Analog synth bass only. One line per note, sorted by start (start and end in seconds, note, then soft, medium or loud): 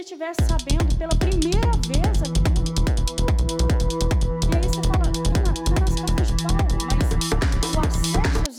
0.49 0.56 E1 medium
0.70 0.77 E1 medium
0.90 0.98 E1 medium
1.11 1.18 E1 medium
1.32 1.39 E1 medium
1.52 1.60 E1 medium
1.73 1.80 E1 medium
1.94 2.01 E1 medium
2.14 2.22 G1 medium
2.35 2.43 G1 medium
2.56 2.63 E1 medium
2.77 2.84 E1 medium
2.97 3.05 E1 medium
3.18 3.25 E1 medium
3.39 3.46 B1 medium
3.59 3.67 B1 medium
3.80 3.87 E1 medium
4.01 4.08 E1 medium
4.21 4.29 E1 medium
4.42 4.49 E1 medium
4.63 4.70 E1 medium
4.83 4.91 E1 medium
5.04 5.12 E1 medium
5.25 5.32 E1 medium
5.45 5.53 G1 medium
5.66 5.74 G1 medium
5.87 5.94 E1 medium
6.08 6.15 E1 medium
6.28 6.36 E1 medium
6.49 6.56 E1 medium
6.70 6.77 E1 medium
6.90 6.98 E1 medium
7.11 7.18 D1 medium
7.32 7.39 D1 medium
7.52 7.60 D1 medium
7.73 7.80 D1 medium
7.94 8.01 D1 medium
8.14 8.22 D1 medium
8.35 8.43 D1 medium